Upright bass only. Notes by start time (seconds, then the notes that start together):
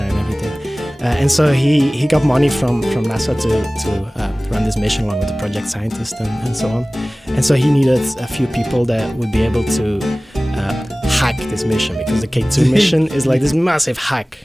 0.10 D2
1.12 E2
2.14 A1
3.16 D2
4.19 G1
5.21 D#2
6.24 A1
7.27 D2
8.30 G1
9.33 D2
10.35 C2
10.70 A#1
11.04 C2
11.38 D2
12.42 D2
13.44 B1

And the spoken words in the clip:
and everything. Uh, and so he, he got money from, from NASA to, to uh, run this mission along with the project scientist and, and so on. And so he needed a few people that would be able to uh, hack this mission because the K2 mission is like this massive hack.